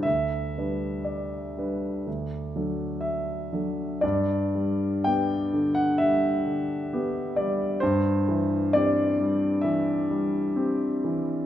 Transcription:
X:1
M:4/4
L:1/16
Q:1/4=64
K:G
V:1 name="Grand piano"
e4 d8 e4 | d4 g3 f e6 d2 | c4 d4 e4 z4 |]
V:2 name="Grand piano" clef=bass
D,,2 [G,DB]4 [G,DB]2 D,,2 [F,DA]4 [F,DA]2 | G,,2 G,2 [B,G]2 D,2 G,2 D,2 [B,G]2 G,2 | G,,2 E,2 [CG]2 G,2 E,2 G,2 [CG]2 E,2 |]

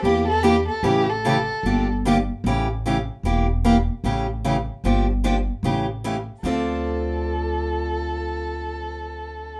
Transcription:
X:1
M:4/4
L:1/8
Q:"Swing" 1/4=150
K:Dm
V:1 name="Violin"
G A G A G A3- | A z6 z | z8 | z8 |
A8- | A8 |]
V:2 name="Steel-string acoustic guitar"
[E,B,DG] z [E,B,DG] z [^C,E,A,^CG] z [C,E,A,CG] z | [D,F,B,DG] z [D,F,B,DG] z [^C,E,A,^CG] z [C,E,A,CG] z | [E,B,DG] z [E,B,DG] z [^C,E,A,^CG] z [C,E,A,CG] z | [D,F,B,DG] z [D,F,B,DG] z [^C,E,A,^CG] z [C,E,A,CG] z |
[D,F,CDA]8- | [D,F,CDA]8 |]
V:3 name="Upright bass" clef=bass
E,,4 A,,,4 | G,,,4 A,,,4 | E,,,4 A,,,4 | G,,,4 A,,,4 |
D,,8- | D,,8 |]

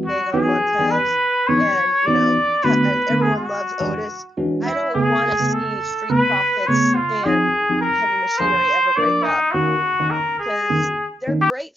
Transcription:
X:1
M:4/4
L:1/16
Q:"Swing 16ths" 1/4=104
K:C#dor
V:1 name="Muted trumpet"
F2 G4 B4 c4 =d2- | =d2 B4 G F6- F z2 | E2 G4 =A4 B4 c2 | =F2 _A4 ^A4 ^B4 =d2 |
D2 F4 A2 G4- G z2 =G |]
V:2 name="Tine electric piano"
z2 [E,B,CDF] z [DF] [E,B,CDG] z [DG] z2 [E,B,CDG] [DG] z2 [E,B,CDF]2 | z2 [=D,=A,B,F] z B, [D,A,B,=D] z [B,F] z2 [E,G,CDF] [DE] z2 [E,G,CDF]2 | z2 [C,=A,B,G] z [B,F] [C,A,B,G] z [B,G] z2 [C,A,B,B] z3 [C,A,B,G]2 | z2 [=F,=C_E_A] z [E^A] [F,CE=G] z [E_A] z2 [^E,^A,=D^G] [DG] z2 [E,A,D^A]2 |
z2 [D,A,CF] z [CG] [D,A,CD] z [CD] z2 [D,A,CG] z3 [D,A,CD]2 |]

